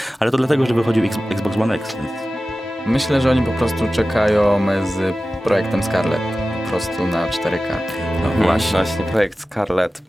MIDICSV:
0, 0, Header, 1, 5, 480
1, 0, Start_track
1, 0, Key_signature, 0, "minor"
1, 0, Tempo, 864553
1, 257, Time_signature, 12, 3, 24, 8
1, 1217, Tempo, 817439
1, 3617, Tempo, 840336
1, 4577, Tempo, 872093
1, 5227, End_track
2, 0, Start_track
2, 0, Title_t, "Violin"
2, 0, Program_c, 0, 40
2, 264, Note_on_c, 0, 72, 33
2, 3113, Note_off_c, 0, 72, 0
2, 3130, Note_on_c, 0, 72, 45
2, 5227, Note_off_c, 0, 72, 0
2, 5227, End_track
3, 0, Start_track
3, 0, Title_t, "Viola"
3, 0, Program_c, 1, 41
3, 262, Note_on_c, 1, 64, 33
3, 3112, Note_off_c, 1, 64, 0
3, 3134, Note_on_c, 1, 64, 44
3, 5227, Note_off_c, 1, 64, 0
3, 5227, End_track
4, 0, Start_track
4, 0, Title_t, "Violin"
4, 0, Program_c, 2, 40
4, 250, Note_on_c, 2, 57, 30
4, 364, Note_on_c, 2, 60, 30
4, 372, Note_off_c, 2, 57, 0
4, 470, Note_on_c, 2, 64, 31
4, 478, Note_off_c, 2, 60, 0
4, 597, Note_on_c, 2, 69, 30
4, 605, Note_off_c, 2, 64, 0
4, 713, Note_on_c, 2, 64, 31
4, 721, Note_off_c, 2, 69, 0
4, 833, Note_on_c, 2, 60, 29
4, 842, Note_off_c, 2, 64, 0
4, 955, Note_on_c, 2, 57, 30
4, 963, Note_off_c, 2, 60, 0
4, 1072, Note_on_c, 2, 60, 31
4, 1080, Note_off_c, 2, 57, 0
4, 1193, Note_on_c, 2, 64, 29
4, 1201, Note_off_c, 2, 60, 0
4, 1317, Note_on_c, 2, 69, 30
4, 1326, Note_off_c, 2, 64, 0
4, 1449, Note_on_c, 2, 64, 32
4, 1458, Note_off_c, 2, 69, 0
4, 1567, Note_on_c, 2, 60, 31
4, 1576, Note_off_c, 2, 64, 0
4, 1678, Note_off_c, 2, 60, 0
4, 1682, Note_on_c, 2, 57, 34
4, 1801, Note_on_c, 2, 60, 33
4, 1810, Note_off_c, 2, 57, 0
4, 1908, Note_on_c, 2, 64, 30
4, 1917, Note_off_c, 2, 60, 0
4, 2037, Note_on_c, 2, 69, 33
4, 2045, Note_off_c, 2, 64, 0
4, 2160, Note_on_c, 2, 64, 32
4, 2168, Note_off_c, 2, 69, 0
4, 2275, Note_on_c, 2, 60, 36
4, 2284, Note_off_c, 2, 64, 0
4, 2395, Note_on_c, 2, 57, 37
4, 2404, Note_off_c, 2, 60, 0
4, 2519, Note_on_c, 2, 60, 34
4, 2528, Note_off_c, 2, 57, 0
4, 2649, Note_on_c, 2, 64, 37
4, 2657, Note_off_c, 2, 60, 0
4, 2772, Note_on_c, 2, 69, 37
4, 2780, Note_off_c, 2, 64, 0
4, 2868, Note_on_c, 2, 64, 38
4, 2876, Note_off_c, 2, 69, 0
4, 3002, Note_on_c, 2, 60, 36
4, 3011, Note_off_c, 2, 64, 0
4, 3107, Note_off_c, 2, 60, 0
4, 3111, Note_on_c, 2, 57, 46
4, 3242, Note_on_c, 2, 60, 42
4, 3251, Note_off_c, 2, 57, 0
4, 3372, Note_on_c, 2, 64, 42
4, 3381, Note_off_c, 2, 60, 0
4, 3497, Note_on_c, 2, 69, 44
4, 3506, Note_off_c, 2, 64, 0
4, 3627, Note_on_c, 2, 64, 39
4, 3635, Note_off_c, 2, 69, 0
4, 3743, Note_on_c, 2, 60, 38
4, 3752, Note_off_c, 2, 64, 0
4, 3857, Note_on_c, 2, 57, 43
4, 3866, Note_off_c, 2, 60, 0
4, 3982, Note_on_c, 2, 60, 46
4, 3990, Note_off_c, 2, 57, 0
4, 4107, Note_on_c, 2, 64, 44
4, 4116, Note_off_c, 2, 60, 0
4, 4223, Note_on_c, 2, 69, 41
4, 4232, Note_off_c, 2, 64, 0
4, 4338, Note_on_c, 2, 64, 36
4, 4346, Note_off_c, 2, 69, 0
4, 4462, Note_on_c, 2, 60, 37
4, 4470, Note_off_c, 2, 64, 0
4, 4567, Note_off_c, 2, 60, 0
4, 4571, Note_on_c, 2, 57, 46
4, 4698, Note_on_c, 2, 60, 41
4, 4706, Note_off_c, 2, 57, 0
4, 4808, Note_on_c, 2, 64, 37
4, 4816, Note_off_c, 2, 60, 0
4, 4935, Note_on_c, 2, 69, 42
4, 4943, Note_off_c, 2, 64, 0
4, 5062, Note_on_c, 2, 64, 40
4, 5070, Note_off_c, 2, 69, 0
4, 5185, Note_on_c, 2, 60, 39
4, 5194, Note_off_c, 2, 64, 0
4, 5227, Note_off_c, 2, 60, 0
4, 5227, End_track
5, 0, Start_track
5, 0, Title_t, "Cello"
5, 0, Program_c, 3, 42
5, 258, Note_on_c, 3, 45, 37
5, 859, Note_off_c, 3, 45, 0
5, 1705, Note_on_c, 3, 40, 44
5, 2299, Note_off_c, 3, 40, 0
5, 3139, Note_on_c, 3, 45, 55
5, 3741, Note_off_c, 3, 45, 0
5, 4583, Note_on_c, 3, 40, 52
5, 5180, Note_off_c, 3, 40, 0
5, 5227, End_track
0, 0, End_of_file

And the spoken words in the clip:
Ale to dlatego, że wychodził Xbox One X, więc Myślę, że oni po prostu czekają z projektem Scarlet po prostu na 4K. no Mhm, właśnie. Właśnie, projekt Scarlet.